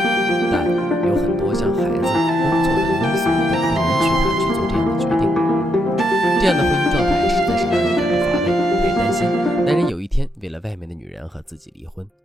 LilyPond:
<<
  \new Staff \with { instrumentName = "Violin" } { \time 4/4 \key c \mixolydian \tempo 4 = 121 g''4. r2 r8 | bes''8 a''4. g''4 bes''8 c'''8~ | c'''4. r2 r8 | a''4 g''4 f''4. e''8 |
d''4 f''2~ f''8 r8 | }
  \new Staff \with { instrumentName = "Felt piano" } { \clef bass \time 4/4 \key c \mixolydian bes16 g16 f16 bes16 d'16 f16 f'16 d'16 f16 d'16 g16 g16 bes16 g16 f16 bes16 | c'16 e16 e'16 c'16 e16 c'16 g16 g16 bes16 g16 e16 bes16 c'16 e16 e'16 c'16 | e16 c'16 g16 g16 bes16 g16 e16 bes16 c'16 e16 g16 e16 bes16 e16 g16 c'16 | bes16 g16 f16 bes16 d'16 f16 f'16 d'16 f16 d'16 g16 g16 bes16 g16 f16 bes16 |
d'16 f16 f'16 d'16 f16 d'16 g16 g16 bes16 g16 f16 bes16 d'16 f16 f'16 d'16 | }
>>